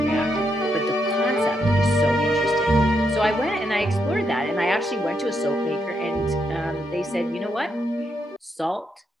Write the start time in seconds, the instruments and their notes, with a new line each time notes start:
Already playing: double bass section F#1, viola section A3, violin section D5
0.10 cello section D#4, viola section F#5
0.34 cello section G4, viola section D5
0.60 cello section F#4, viola section A4
0.86 viola section D5
1.11 cello section G4, viola section F#5
1.36 cello section A4, viola section D5
1.62 double bass section G1, viola section G3 A#3, cello section A#4, violin section D5
1.89 viola section A#3
2.14 viola section D4, violin section D#5
2.43 viola section G4
2.67 double bass section D2, viola section F#3 A3, violin section D5
2.98 viola section A3
3.24 viola section D4, cello section A4
3.52 cello section F#4, viola section F#4
3.81 double bass section G2, viola section G3 A#3, cello section G4, violin section A#4 D5
4.13 viola section A#3
4.43 viola section D4
4.72 viola section G4
5.02 viola section D4
5.31 viola section A#3
5.60 viola section G3
5.90 viola section A#3
6.18 double bass section D2, viola section D4
6.50 viola section G4
6.79 viola section D4
7.09 viola section A#3
7.39 viola section G3
7.70 viola section A#3
8.01 viola section D4
8.32 viola section G4